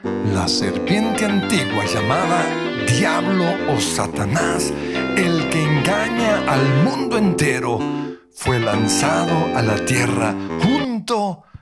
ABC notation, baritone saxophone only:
X:1
M:4/4
L:1/16
Q:"Swing 16ths" 1/4=111
K:Gmix
V:1 name="Baritone saxophone" clef=bass
G,,4 F,,3 F,,2 G,, G,,3 F,,3 | E,4 F,,2 z B,, z G, F,,2 E,,2 D,,2 | D,,4 C,,3 C,,2 D,, D,,3 C,,3 | C,4 C,,2 z3 D,2 z4 z |
G,,4 F,,3 F,,2 G,, G,,3 E,,3 |]